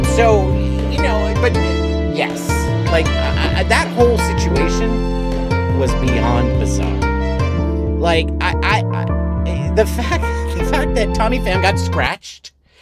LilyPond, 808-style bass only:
\new Staff \with { instrumentName = "808-style bass" } { \clef bass \time 4/4 \key d \minor \tempo 4 = 159 c,8. c,8 c,4~ c,16 c,4 e,8 | d,4. r4 d,8 a,8 d,8 | d,8. d,8 d,8. r8 d,4 d,8 | f,,2~ f,,8 f,8 f,8 f,,8 |
c,8. c,8 c,4~ c,16 c,4 e,8 | d,8. d,8. d,4 d,8 a,4 | d,8. d,8 d16 d,4~ d,16 d,4~ d,16 | f,,8. f,,8 c,16 f,,4 f,8 f,8. a,,16 | }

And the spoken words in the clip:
So you know, but uh, yes, like I, I, that whole situation was beyond bizarre. Like I, I, I, the fact, the fact that Tommy Pham got scratched.